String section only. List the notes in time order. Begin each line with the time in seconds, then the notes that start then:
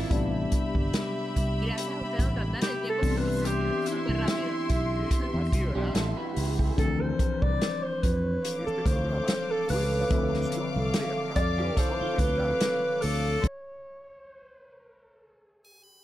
0.11 G4 E5 B5
3.03 G4 E5 C6
8.44 A4 F5 D6
13.43 G4 E5 C6